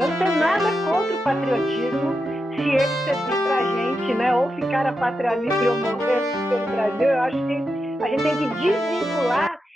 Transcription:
X:1
M:4/4
L:1/8
Q:1/4=178
K:Dm
V:1 name="Grand piano"
[^E,^E^e]2 [A,A^B] [E,Ee]2 [A,AB]2 [^C,^C^c]- | [^C,^C^c] [E,EG]2 [C,Cc] [E,EG] [E,EG]2 [D,Dd] | [D,Dd]2 [F,Ff] [A,Aa]2 [F,Ff]2 [G,Gg]- | [G,Gg] [F,Ff]2 [D,Dd]2 [F,Ff]2 [B,Bb] |
[D,Dd]2 [G,Gg] [B,Bb]2 [G,Gg]2 [G,Gg]- | [G,Gg] [E,Ee]2 [^C,^C^c]2 [E,Ee]2 [A,Aa] | [D,Dd]2 [F,Ff] [A,Aa]2 [F,Dd]2 [G,Gg] |]
V:2 name="Horn section"
E E2 G2 A2 G- | G6 z2 | c2 A G4 F- | F2 z6 |
G2 E D4 ^C- | ^C2 z6 | A2 F E4 D |]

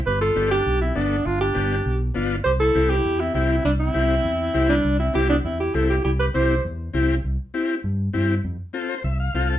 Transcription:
X:1
M:4/4
L:1/8
Q:1/4=200
K:C
V:1 name="Alto saxophone"
B A2 G2 E D2 | F G4 z3 | c A2 G2 E E2 | D E6 D- |
D E G D E G A G | G B c2 z4 | z8 | z8 |]
V:2 name="Transistor combo organ"
z2 [B,DG] z3 [B,DA] z | z2 [B,DG] z3 [B,DF] z | z2 [CEG] z3 [CEG] z | z2 [CEG] z3 [CEG] z |
z2 [CEG] z3 [CEG] z | z2 [CEG] z3 [CEG] z | z2 [CEG] z3 [CEG] z | z2 [CFA] c e f [CFAf] a |]
V:3 name="Clarinet"
G F2 D2 C B,2 | D D4 z3 | G E2 E2 C C2 | G, C6 G,- |
G, C E B, C E E E | E G G2 z4 | z8 | z8 |]
V:4 name="Fingered electric bass" clef=bass
G,,,2 G,,,2 B,,,2 G,,,2 | G,,,2 G,,,2 B,,,2 G,,,2 | C,,2 C,,2 E,,2 C,,2 | C,,2 C,,2 E,,2 C,,2 |
C,,2 C,,2 E,,2 C,,2 | C,,2 C,,2 E,,2 C,,2 | C,, z3 G,,2 G,,2 | F,, z3 C,,2 C,,2 |]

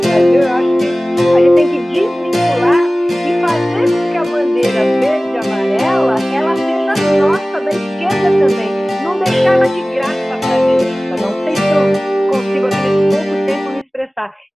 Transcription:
X:1
M:6/8
L:1/8
Q:3/8=52
K:Gdor
V:1 name="Twelve-string acoustic guitar"
[F,,C,F,A,CF] [F,A,CF] [F,A,CF] [F,,C,F,A,CF] [F,A,CF] [F,A,CF] | [B,,F,B,DF] [B,DF] [F,B,DF] [B,,F,B,DF] [F,B,DF] [B,DF] | [C,G,CEG] [CEG] [G,CEG] [C,G,CEG] [G,CEG] [CEG] | [G,,D,G,B,DG] [G,B,DG] [G,B,DG] [G,,D,G,B,DG] [G,B,DG] [G,B,DG] |
[F,,C,F,A,CA] [F,A,CA] [F,A,CA] [F,,C,F,A,CA] [F,A,CA] [F,A,CA] | [G,,D,G,B,DG] [G,B,DG] [G,B,DG] [G,,D,G,B,DG] [G,B,DG] [G,B,DG] |]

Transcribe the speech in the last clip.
Brasil. Eu acho que a gente tem que desvincular e fazer com que a bandeira verde e amarela ela seja nossa, da esquerda também. Não deixar ela de graça para a direita. Não sei se eu consigo aqui nesse pouco tempo me expressar.